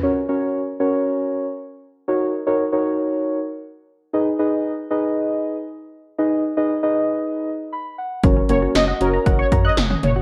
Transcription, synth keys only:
\new Staff \with { instrumentName = "Synth keys" } { \time 4/4 \key gis \minor \tempo 4 = 117 <cis' fis' ais' cis''>16 r16 <cis' fis' ais' cis''>8. r16 <cis' fis' ais' cis''>4~ <cis' fis' ais' cis''>16 r4 r16 | <dis' fis' ais' cis''>8 r16 <dis' fis' ais' cis''>16 r16 <dis' fis' ais' cis''>4~ <dis' fis' ais' cis''>16 r4. | <dis' gis' b' dis''>16 r16 <dis' gis' b' dis''>8. r16 <dis' gis' b' dis''>4~ <dis' gis' b' dis''>16 r4 r16 | <dis' gis' b' dis''>8 r16 <dis' gis' b' dis''>16 r16 <dis' gis' b' dis''>4~ <dis' gis' b' dis''>16 r8 b''8 fis''8 |
<cis' fis' ais' cis''>16 r16 <cis' fis' ais' cis''>8. r16 <cis' fis' ais' cis''>4~ <cis' fis' ais' cis''>16 r4 r16 | }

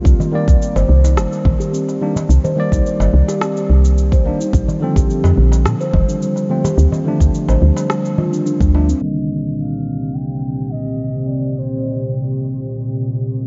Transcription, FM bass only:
\new Staff \with { instrumentName = "FM bass" } { \clef bass \time 4/4 \key c \dorian \tempo 4 = 107 c,16 r8 c,16 r16 g,,16 c,8 g,,16 r16 bes,,16 r4 r16 | c,16 r8 c,16 r16 g,,16 c,16 r8. c,4 r8 | bes,,16 r8 bes,,16 r16 f,16 bes,,8 bes,16 r16 f,,16 r4 r16 | d,16 r8 d,16 r16 a,,16 d,16 r4. d,8 r16 |
r1 | r1 | }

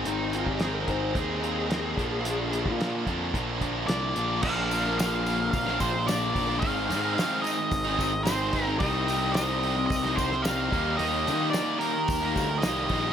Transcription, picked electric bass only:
\new Staff \with { instrumentName = "Picked electric bass" } { \clef bass \time 4/4 \key bes \mixolydian \tempo 4 = 110 aes,,8. aes,,8. aes,,8 ees,4. bes,,8~ | bes,,8. bes,8. f,8 bes,,4 c,8 bes,,8 | bes,,2 bes,,8 bes,,4 bes,,8 | aes,,8 aes,8 r4 aes,,8 aes,,4 aes,,8 |
c,2 c,8 c,4 ees,8 | ees,8 ees8 r4 ees,8 d,8 c,8 bes,,8 | }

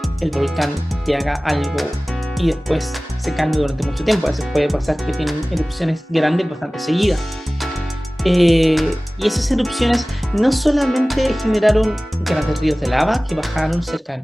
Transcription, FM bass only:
\new Staff \with { instrumentName = "FM bass" } { \clef bass \time 4/4 \key fis \dorian \tempo 4 = 103 e,8 e,8. e,8. cis,8 e,8. cis,16 b,,8~ | b,,8 b,,8. b,,8. gis,,8 b,,8. b,,8. | b,,8 b,,8. b,,8. r2 | fis,,8. cis,8 fis,,4.~ fis,,16 fis,,4 |
fis,,8. cis,8 fis,,4.~ fis,,16 fis,,4 | a,,8. e,8 a,,4.~ a,,16 a,,4 | }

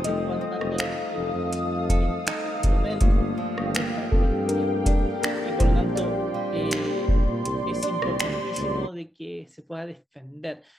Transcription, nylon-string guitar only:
\new Staff \with { instrumentName = "Nylon-string guitar" } { \time 4/4 \key bes \major \tempo 4 = 81 f8 c'8 ees'4. a'8 <c' ees' a'>4 | g,8 f8 bes4. d'8 <f bes d'>8 bes,8 | bes,8 g8 c'4. d'8 <g c' d'>4 | }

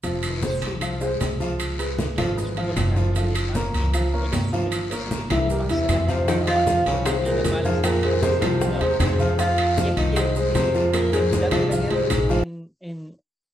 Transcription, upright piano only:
\new Staff \with { instrumentName = "Upright piano" } { \time 4/4 \key f \minor \tempo 4 = 154 <f f' f''>4 <aes aes' c''>4 <f f' f''>8 <aes aes' c''>4 <f f' f''>8~ | <f f' f''>8 <aes aes' ces''>4 <f f' f''>8 <aes aes' ces''>8 <f f' f''>4 <f f' f''>8 | <f f' f''>4 <bes bes' des''>4 <f f' f''>8 <bes bes' des''>4 <f f' f''>8~ | <f f' f''>8 <bes bes' des''>4 <e e' e''>8 <g g' bes'>8 <e e' e''>4 <f f' f''>8 |
<f f' f''>4 <f f' f''>4 <aes aes' c''>8 <aes aes' c''>4 <f f' f''>8~ | <f f' f''>8 <aes aes' c''>8 <aes aes' c''>8 <f f' f''>8 <f f' f''>8 <aes aes' c''>4 <f f' f''>8 | <f f' f''>4 <f f' f''>4 <aes aes' c''>8 <aes aes' c''>4 <f f' f''>8~ | <f f' f''>8 <aes aes' c''>8 <aes aes' c''>8 <f f' f''>8 <f f' f''>8 <aes aes' c''>4 <f f' f''>8 | }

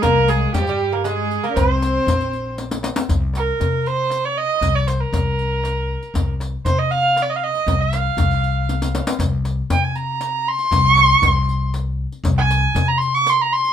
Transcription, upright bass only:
\new Staff \with { instrumentName = "Upright bass" } { \clef bass \time 3/4 \tempo 4 = 118 c,4 g,2 | c,4 bes,,2 | c,4 c2 | c,4 c,2 |
c,4 c2 | c,4 c,2 | c,4 c2 | c,4 c,2 |
c,4 c2 | }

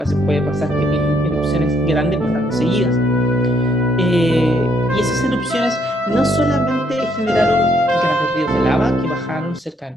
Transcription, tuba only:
\new Staff \with { instrumentName = "Tuba" } { \clef bass \time 4/4 \key g \major \tempo 4 = 100 g,,4 d,4 d,4. a,,8 | b,,2. b,,4 | c,4 r4 g,,4 r4 | f,,4 r4 c,4 r4 | }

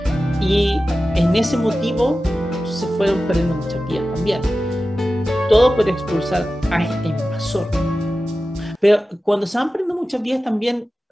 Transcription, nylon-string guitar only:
\new Staff \with { instrumentName = "Nylon-string guitar" } { \time 4/4 \key g \dorian \tempo 4 = 110 << { <e b d'>4 r8 <e b d'>4 <e d'>4. | <a ees' g'>4. <a ees' g'>4. <a ees' g'>4 | <b fis' a'>4 <b fis' a'>8 <b fis' a'>4. <b fis' a'>4 | <g cis' e'>8 <g cis' e'>4. <g cis' e'>2 | } \\ { c2 g,2 | f2 c2 | g2 d2 | a,2 e2 | } >> }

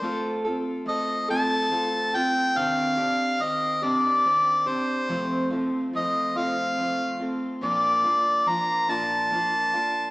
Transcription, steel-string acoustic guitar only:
\new Staff \with { instrumentName = "Steel-string acoustic guitar" } { \time 6/8 \key f \mixolydian \tempo 4. = 47 <a c' f' a'>8 <c' f' a'>8 <a c' f' a'>8 <a c' f' a'>8 <a c' f' a'>8 <c' f' a'>8 | <c ees c' d' g'>8 <c' d' g'>8 <ees c' g'>8 <c ees c' d' g'>8 <ees c' d' g'>8 <c' d' g'>8 | <f, c f a c' f'>8 <f a c' f'>8 <f a c' f'>8 <f, c f a c' f'>8 <f a c' f'>8 <f a c' f'>8 | <bes, f bes d' f'>8 <bes d' f'>8 <f bes d' f'>8 <bes, f bes d' f'>8 <f bes d' f'>8 <bes d' f'>8 | }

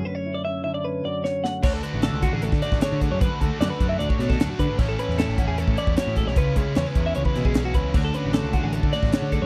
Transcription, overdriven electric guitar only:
\new Staff \with { instrumentName = "Overdriven electric guitar" } { \time 4/4 \key d \lydian \tempo 4 = 152 r1 | <d a d' fis'>8 <a d' fis'>8 <d a d' fis'>8 <a d' fis'>4 <a d' fis'>8 <d a d' fis'>4 | <d a d' fis'>8 <a d' fis'>8 <d a d' fis'>8 <a d' fis'>4 <a d' fis'>8 <d a d' fis'>4 | <a, e a cis' e'>8 <a cis' e'>8 <e a cis' e'>8 <a cis' e'>4 <a cis' e'>8 <a, e a cis' e'>4 |
<cis gis cis' e'>8 <gis cis' e'>8 <cis gis cis' e'>8 <gis cis' e'>4 <gis cis' e'>8 <cis gis cis' e'>4 | <d a d' fis'>8 <a d' fis'>8 <d a d' fis'>8 <a d' fis'>4 <a d' fis'>8 <d a d' fis'>4 | }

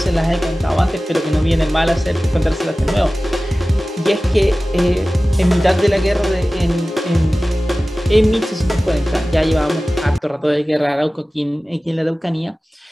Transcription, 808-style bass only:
\new Staff \with { instrumentName = "808-style bass" } { \clef bass \time 4/4 \key f \dorian \tempo 4 = 165 f,,4. f,8 c,8 r4 bes,,8 | f,,4. f,8 r8 f,,8 r8 ees,,8 | f,,4. f,8 c,8 r4 bes,,8 | f,,4. f,8 c,8 c,4 f,8 |
bes,,4. f,,8 f,,8 r4 d,8 | bes,,4. f,,8 r8 bes,,8 r8 aes,,8 | bes,,4. f,,8 f,,8 r4 d,8 | }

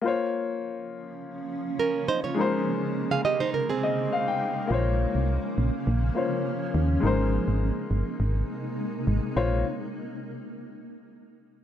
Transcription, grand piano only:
\new Staff \with { instrumentName = "Grand piano" } { \time 4/4 \key bes \minor \tempo 4 = 103 << { r1 | r2 r8 ees''8 f''16 g''8. | r1 | r1 |
r1 | } \\ { <bes f' c'' des''>1 | <aes ees' bes' c''>1 | <bes f' c'' des''>2~ <bes f' c'' des''>8 <bes f' c'' des''>4. | <aes ees' bes' c''>1 |
<bes f' c'' des''>8 r2. r8 | } >> }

